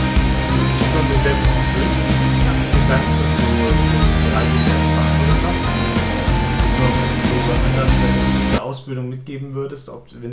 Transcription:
Already playing: C3 D#4 D#5
0.00 G3 C4 D#4
0.16 C2 C3 G3 C4 D#4 D#5, kick, crash
0.32 G3 C4 D#4
0.48 C2 C3 G3 C4 D#4 F4 F5, crash
0.65 G3 C4 D#4
0.79 C2 C3 G3 C4 D#4, snare, crash
0.84 D#5
0.97 G3 C4 D#4
1.12 C2 C3 G3 C4 D4 D#4 D5, kick, crash
1.28 G3 C4 D#4
1.45 C2 D#4 D#5, kick, crash
1.61 G3 C4 D#4
1.76 C2 C3 G3 C4 D#4, crash
1.93 G3 C4 D#4
2.09 C2 C3 G3 C4 D#4, snare, crash
2.41 C3 G3 C4 D#4, kick, crash
2.58 G3 C4 D#4
2.73 D#2 D#3 G3 A#3 D#4 D#5, kick, crash
2.89 G3 A#3 D#4
3.05 D#2 D#3 G3 A#3 D#4, crash
3.20 G3 A#3 D#4
3.36 D#2 D#3 G3 A#3 D#4, snare, crash
3.53 G3 A#3 D#4
3.69 D#2 D#3 G3 A#3 D#4, kick, crash
3.85 G3 A#3 D#4
4.02 D#2 G4 G5, kick, crash
4.18 G3 A#3 D#4
4.34 D#2 D#3 G3 A#3 D#4, crash
4.50 G3 A#3 D#4
4.66 D#2 D#3 G3 A#3 D#4 D#5, snare, crash
4.99 D#3 G3 A#3 D#4, crash
5.15 G3 A#3 D#4
5.31 F1 F2 C3 F3 A#3 C4 D#4 D#5, kick, crash
5.47 F3 A#3 C4
5.63 F1 C3 F3 A#3 C4 F4 F5, crash
5.78 F3 A#3 C4
5.95 F1 F2 C3 F3 A#3 C4 D#4 D#5, snare, crash
6.10 F3 A#3 C4
6.28 F1 C3 F3 A#3 C4 D4 D5, kick, crash
6.43 F3 A#3 C4
6.59 F1 D#4 D#5, kick, crash
6.77 F3 A#3 C4
6.92 F1 C3 F3 A#3 C4, crash
7.08 F3 A#3 C4
7.24 F1 F2 C3 F3 A#3 C4, snare, crash
7.56 C3 F3 A#3 C4, kick, crash
7.73 F3 A#3 C4
7.88 C2 C3 G3 C4 D#4 D#5, kick, crash
8.04 G3 C4 D#4
8.20 C2 C3 G3 C4 D#4, crash
8.36 G3 C4 D#4
8.52 C2 C3 G3 C4 D#4, snare, crash

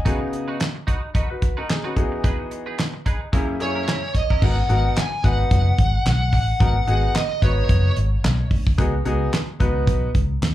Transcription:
Already playing: D#5 G#5
0.05 C#3 B3 D#4 F#4 G#4 B4, kick, closed hi-hat
0.21 muted clean electric guitar stroke
0.33 muted clean electric guitar stroke, closed hi-hat
0.48 D#4 F#4 B4
0.60 snare, clap, closed hi-hat
0.75 muted clean electric guitar stroke
0.87 D#4 F#4 B4, kick, closed hi-hat
1.02 muted clean electric guitar stroke
1.14 D#4 F#4 A#4 B4 D#5, kick, closed hi-hat
1.30 F#4 B4, muted clean electric guitar stroke
1.42 muted clean electric guitar stroke, kick, closed hi-hat
1.57 D#4 F#4 A#4 B4
1.69 D#4 G#4, muted clean electric guitar stroke, snare, clap, closed hi-hat
1.84 C#4 D#4 F#4 B4
1.96 E3 B3 D#4 F#4 G#4, muted clean electric guitar stroke, kick, closed hi-hat
2.12 muted clean electric guitar stroke
2.24 D#4 G#4 B4, kick, closed hi-hat
2.39 muted clean electric guitar stroke
2.51 muted clean electric guitar stroke, closed hi-hat
2.66 D#4 G#4 B4
2.78 snare, clap, closed hi-hat
2.94 muted clean electric guitar stroke
3.06 D#4 G#4 B4, kick, closed hi-hat
3.21 muted clean electric guitar stroke
3.32 F#2 A#3 C#4 E4 G#4 A#4, kick, closed hi-hat
3.48 muted clean electric guitar stroke
3.60 F#2 A#3 C#4 E4 G#4 C#5, muted clean electric guitar stroke, closed hi-hat
3.75 C#4 E4 A#4
3.87 C#4 E4 A#4, snare, clap, closed hi-hat
4.03 muted clean electric guitar stroke
4.15 D#5, muted clean electric guitar stroke, kick, closed hi-hat
4.30 C#4 E4 A#4, kick
4.42 G#1 B3 D#4 F#4 A#4 F#5, kick, crash
4.69 G#1 B3 D#4 F#4 A#4, closed hi-hat
4.96 G#5, snare, clap, closed hi-hat
5.23 G#1 B3 D#4 F#4 B4 F#5, kick, closed hi-hat
5.51 F#1, kick, closed hi-hat
5.78 G#1, kick, closed hi-hat
6.06 B1, snare, clap, closed hi-hat
6.33 A1 F#5, kick, open hi-hat
6.60 G#1 B3 D#4 F#4 A#4, kick, closed hi-hat
6.87 G#1 B3 D#4 F#4 G#4, closed hi-hat
7.15 D#5, snare, clap, closed hi-hat
7.41 G#1 B3 D#4 F#4 B4 C#5, kick, closed hi-hat
7.69 F#1, kick, closed hi-hat
7.96 G#1, closed hi-hat
8.24 B1, snare, clap, closed hi-hat
8.51 D2, kick, open hi-hat
8.67 kick
8.78 C#2 B3 D#4 F#4 G#4, kick, closed hi-hat
9.05 C#2 B3 D#4 F#4 G#4, closed hi-hat
9.33 snare, clap, closed hi-hat
9.60 C#2 B3 D#4 F#4 B4, kick, closed hi-hat
9.87 B1, kick, closed hi-hat
10.15 C#2, kick, closed hi-hat
10.42 D#2, snare, clap, closed hi-hat

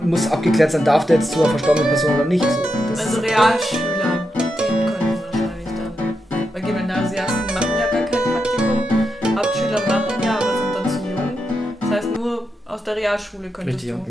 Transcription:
0.14 A2 C#3 E3 A3 C#4 G4
0.33 E3 A3 C#4 G4
0.46 A2 C#3 E3 A3 C#4 G4
0.65 E3 A3 C#4 G4
0.78 D3 F#3 A3 D4 F#4
1.09 D3 F#3 A3 D4 F#4
1.29 A3 D4 F#4 A4
1.42 D3 F#3 A3 D4 F#4 B4
1.62 A3 D4 F#4 C#5
1.75 G2 D3 G3 B3 D4 G4 D5
2.07 G2 D3 G3 B3 D4 G4
2.39 G2 D3 G3 B3 D4 G4 C#5
2.64 B4
2.73 B2 F#3 A3 D#4 F#4
3.05 B2 F#3 A3 D#4 F#4
3.28 A4
3.37 B2 F#3 A3 D#4 F#4 A#4
3.42 B4
3.62 C#5
3.71 E3 B3 D4 G#4 D5
4.03 E3 B3 D4 G#4
4.35 E3 B3 D4 G#4
4.39 E5
4.59 C#5
4.68 A2 C#3 E3 A3 C#4 G4
5.00 A2 C#3 E3 A3 C#4 G4
5.33 A2 C#3 E3 A3 C#4 G4
5.65 F#2 C#3 E3 A3 C#4 F#4
5.98 F#2 C#3 E3 A3 C#4 F#4
6.31 F#2 C#3 E3 A3 C#4 F#4
6.62 B2 F#3 A3 D4 F#4
6.94 B2 F#3 A3 D4 F#4
7.17 A4
7.27 B2 F#3 A3 D4 F#4 B4
7.48 C#5
7.59 E3 B3 D4 G4 D5
7.91 E3 B3 D4 G4
8.13 B4
8.25 E3 B3 D4 G4
8.45 B4
8.57 A2 C#3 E3 A3 C#4 G4 C#5
8.89 A2 C#3 E3 A3 C#4 G4
9.22 A2 C#3 E3 A3 C#4 G4 A4
9.43 C#5
9.54 D3 F#3 A3 C#4 F#4
9.77 D5
9.86 D3 F#3 A3 C#4 F#4 C#5
10.06 A3 C#4 F#4 B4
10.19 D3 F#3 A3 C#4 F#4 A4
10.39 A3 C#4 F#4 B4
10.52 G2 D3 F#3 B3 D4 G4
10.84 G2 D3 F#3 B3 D4 G4
11.03 F#3 B3 D4 G4
11.16 G2 D3 F#3 B3 D4 G4
11.36 F#3 B3 D4 G4
11.49 G#2 D3 G#3 B3 E4 G#4
11.81 G#2 D3 G#3 B3 E4 G#4
12.01 G#3 B3 E4 G#4

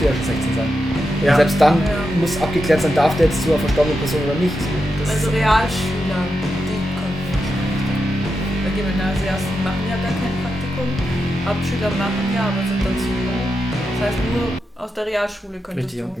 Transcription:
0.03 C1 C2 G2 C3, kick, open hi-hat
0.94 G1 G2 D3 G3, snare, open hi-hat
1.86 F#1 F#2 C#3 F#3, kick, open hi-hat
2.77 F#1 F#2 C#3 F#3, snare, open hi-hat
3.23 C1 C2 G2 C3, kick
3.68 C1 C2 G2 C3, kick, crash
4.60 G1 G2 D3 G3, snare, open hi-hat
5.51 F#1 F#2 C#3 F#3, kick, open hi-hat
6.42 snare, open hi-hat
7.33 C1 C2 G2 C3, kick, open hi-hat
8.25 G1 G2 D3 G3, snare, open hi-hat
9.16 F#1 F#2 C#3 F#3, kick, open hi-hat
10.08 snare, open hi-hat
10.98 F1 F2 C3 F3, kick, open hi-hat
11.89 C2 C3 G3 C4, snare, open hi-hat
12.81 B1 B2 F#3 B3, kick, open hi-hat
13.72 B1 B2 F#3 B3, snare, open hi-hat
14.18 F1 F2 C3 F3, kick

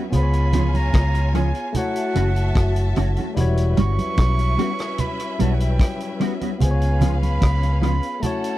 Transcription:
Already playing: G3 C#5
0.10 C#2 B3 F4 C#5 G#5, closed hi-hat, low conga
0.14 G#4 C5 B5
0.23 C#5
0.33 closed hi-hat
0.53 F3 B3 C#4 F4, closed hi-hat, low conga
0.74 A#5, closed hi-hat, high conga
0.93 C#2, kick, cross-stick, closed hi-hat, high conga
1.15 closed hi-hat
1.34 F3 B3 C#4 F4 G#5, closed hi-hat
1.55 closed hi-hat
1.73 A3 E4 F#4 E5 F#5 A5, closed hi-hat, high conga, low conga
1.79 C#5
1.96 closed hi-hat
2.15 F#1 E3 A3 C#4 F#4, closed hi-hat
2.36 closed hi-hat
2.55 F#1, kick, cross-stick, closed hi-hat
2.76 closed hi-hat
2.96 F#1 E3 A3 C#4 F#4, closed hi-hat
3.16 E3 A3 C#4 F#4, closed hi-hat, high conga
3.35 E1 G3 C#4 E4 F#4 B4 E5, closed hi-hat, low conga
3.41 C#5
3.57 closed hi-hat
3.77 G1 G3 B3 C#4 F#4 C#6, closed hi-hat, low conga
3.99 closed hi-hat, high conga
4.17 B1, kick, cross-stick, closed hi-hat, high conga
4.39 closed hi-hat
4.58 G3 B3 C#4 F#4, closed hi-hat
4.79 cross-stick, closed hi-hat
4.98 B5, closed hi-hat, high conga, low conga
5.19 closed hi-hat
5.38 B1 F#3 G3 B3 C#4 E4 F#4 C#5 A5, closed hi-hat
5.54 F#5
5.60 G5, closed hi-hat
5.79 kick, cross-stick, closed hi-hat
6.00 closed hi-hat
6.20 G3 B3 C#4 F#4, closed hi-hat
6.41 G3 B3 C#4 F#4, closed hi-hat, high conga
6.58 C#2 B3 C#4 F4 G#4 B4 F5 G#5, closed hi-hat, low conga
6.64 C5
6.71 C#5
6.81 closed hi-hat
7.01 F3 B3 C#4 F4, closed hi-hat, low conga
7.22 B5, closed hi-hat, high conga
7.41 C#2, kick, cross-stick, closed hi-hat, high conga
7.63 closed hi-hat
7.82 F3 B3 C#4 F4 B5, closed hi-hat
8.03 closed hi-hat
8.20 A3 C#4 E4 A4 F#5 A5, closed hi-hat, high conga, low conga
8.24 F#4 C#5
8.44 closed hi-hat

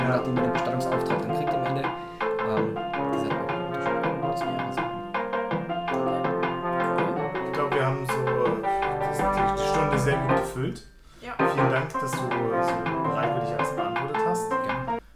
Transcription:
Already playing: F2
0.00 A2 C3, high conga, high timbale, claves
0.18 F3 F4 F5, high conga
0.36 C3 F3 A3 A4 C5, high conga, high timbale, low timbale
0.55 C2 F3 F4 F5, high conga, high timbale, claves
0.73 C3 F3, high conga
0.92 A3 A4 C5, high conga, high timbale
1.10 D2, high conga, high timbale, low timbale, claves
1.29 A#2 D3 F3 F4 F5, high conga
1.47 A2 C3 F3 F4 F5, high conga, high timbale
1.66 high conga, high timbale
1.84 F3 F4 F5, high conga, high timbale, low timbale, claves
2.02 A1, high conga
2.20 A3 A4 C5, high conga, high timbale, claves
2.38 A#1 A3 A4 C5, high conga, high timbale
2.56 C#2, high conga, high timbale, low timbale
2.76 F3 F4 F5, high conga
2.93 A#2 C#3, high conga, high timbale, claves
3.12 F3 F4 F5, high conga
3.30 C#3 F3 A#3 A#4 C5, high conga, high timbale, low timbale
3.49 F2 F3 F4 F5, high conga, high timbale, claves
3.68 C#3 F3, high conga
3.86 A#3 A#4 C5, high conga, high timbale
4.03 C2, high conga, high timbale, low timbale, claves
4.22 A#2 C#3 F3 F4 F5, high conga
4.41 G2 C3 F3 F4 F5, high timbale
4.59 high conga, high timbale
4.77 F3 F4 F5, high conga, high timbale, low timbale, claves
4.96 G2, high conga
5.14 A#3 A#4 C5, high conga, high timbale, claves
5.32 A#3 A#4 C5, high conga, high timbale
5.51 F2, high conga, high timbale, low timbale
5.69 F3 F4 F5, high conga
5.88 A2 C3, high conga, high timbale, claves
6.06 F3 F4 F5, high conga
6.24 C3 F3 A3 A4 C5, high conga, high timbale, low timbale
6.42 F2 F3 F4 F5, high conga, high timbale, claves
6.61 C3 F3, high conga
6.79 A3 A4 C5, high conga, high timbale
6.98 F#2, high conga, high timbale, low timbale, claves
7.16 A#2 D3 F#3 F#4 F#5, high conga
7.34 A2 C3 F#3 F#4 F#5, high conga, high timbale
7.53 high conga, high timbale
7.71 F#3 F#4 F#5, high conga, high timbale, low timbale, claves
7.90 A1, high conga
8.08 A3 A4 C5, high conga, high timbale, claves
8.26 A1 A3 A4 C5, high conga, high timbale
8.45 G1, high conga, high timbale, low timbale
8.63 G3 G4 G5, high conga
8.82 B2 D3, high conga, high timbale, claves
9.00 G3 G4 G5, high conga
9.18 D3 G3 B3 B4 D5, high conga, high timbale, low timbale
9.37 D2 G3 G4 G5, high conga, high timbale, claves
9.55 D3 G3, high conga
9.73 B3 B4 D5, high conga, high timbale
9.92 C2, high conga, high timbale, low timbale, claves
10.10 C3 E3 G3 G4 G5, high conga
10.29 C2 A#2 C3 F3 G4 A#4 C5, high conga, high timbale, claves
11.39 C2 A#2 C3 F3 G4 A#4 C5, high conga, high timbale, claves
11.57 C2 A#2 C3 F3 G4 A#4 C5, high conga, high timbale, claves
11.76 high conga, high timbale, claves
11.94 C4 C5 C6, high conga
12.13 G2 C3, high conga, high timbale
12.31 G2 G3 G4 G5, low conga, high timbale, claves
12.49 C3 F3, high conga
12.68 C4 C5 C6, high conga, high timbale
12.85 D2 C3 E3, high conga, high timbale, claves
13.04 A2 D3 C4 C5 C6, high conga
13.22 F3 F4 F5, high conga, high timbale
13.41 high conga
13.59 C4 C5 C6, high conga, high timbale, claves
13.77 A1 F3 F4 F5
13.96 high conga, high timbale, claves
14.14 A3 A4 A5, high conga, high timbale
14.32 A#1, high conga
14.51 C4 C5 C6, high conga
14.69 high conga, high timbale, claves
14.87 A#3 A#4 A#5, high conga

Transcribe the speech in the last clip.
je nachdem, wer den Bestattungsauftrag dann kriegt im Ende. Ähm, das ist ja dann auch wieder ein Unterschied. Das kommt ja. ganz davon. Okay, cool. Ich glaube, wir haben so das, die, die Stunde sehr gut gefüllt. Ja. Vielen Dank, dass du so bereitwillig alles beantwortet hast. Gerne.